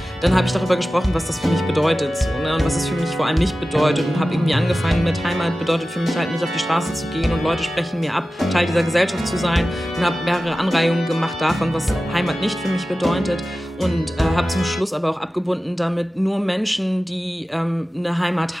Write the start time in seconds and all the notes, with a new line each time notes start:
Already playing: C#3 F#3 A3 C#4 E4 F#4 A4 B4
0.26 B2 F#3 A3 B3 D4 F#4 A4, kick, closed hi-hat
0.34 B4
0.66 closed hi-hat
1.04 kick, closed hi-hat
1.42 F#2 A3 D4 F#4 B4, snare, closed hi-hat
1.46 A4
1.82 F#4 A4 C#5, closed hi-hat
2.21 kick, closed hi-hat
2.58 C#3 F#3 G#3 B3 C#4 F#4 G#4 B4, kick, closed hi-hat
2.98 closed hi-hat
3.37 kick, closed hi-hat
3.75 C#3 E3 G#3 B3 C#4 F4 G#4 B4, snare
3.82 F4
3.97 snare
4.15 high tom
4.34 mid tom
4.53 B4 C#5, mid tom
4.72 floor tom
4.89 F#2 F#3 A3 C#4 F#4 C#5, kick, closed hi-hat
5.30 C#4 F#4 A4, closed hi-hat
5.69 closed hi-hat
6.06 A3 C#4 F#4 B4, snare, closed hi-hat
6.45 F#3 A3 C#4 F#4 A4, closed hi-hat
6.85 C#2, closed hi-hat
7.22 D2 D3 F#3 A3 D4 F#4 G#4 D5, kick, closed hi-hat
7.63 closed hi-hat
8.02 closed hi-hat
8.39 F#2 G#3 A#3 E4 F#4 C#5, snare, closed hi-hat
8.79 closed hi-hat
9.17 C#2 F#4 C#5, closed hi-hat
9.55 D2 D3 F#3 B3 D4 F#4 D5, kick, closed hi-hat
9.94 D4 F#4 A4, closed hi-hat
10.34 closed hi-hat
10.71 B3 D4 F#4 B4 D5, snare, closed hi-hat
11.10 D4 F#4 A4, closed hi-hat
11.49 C2 F#3 B3 D4, closed hi-hat
11.84 A3 A4, closed hi-hat
11.88 C#2 C#3 F#3 A3 C#4 F#4 G#4 B4, kick
11.96 C#5
12.26 closed hi-hat
12.65 closed hi-hat
13.03 C#2 C#3 F3 G#3 C#4 E4 C#5, snare, closed hi-hat
13.11 F4
13.43 closed hi-hat
13.80 D#2 B4, closed hi-hat
14.19 E2 E3 G#3 B3 E4 G#4 B4 D5, kick, closed hi-hat
14.58 G#4 B4 E5, closed hi-hat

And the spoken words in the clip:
dann habe ich darüber gesprochen, was das für mich bedeutet so, ne? und was es für mich vor allem nicht bedeutet. Und habe irgendwie angefangen mit Heimat bedeutet für mich halt nicht auf die Straße zu gehen und Leute sprechen mir ab, Teil dieser Gesellschaft zu sein. Und habe mehrere Anreihungen gemacht davon, was Heimat nicht für mich bedeutet. Und äh, habe zum Schluss aber auch abgebunden damit, nur Menschen, die ähm, eine Heimat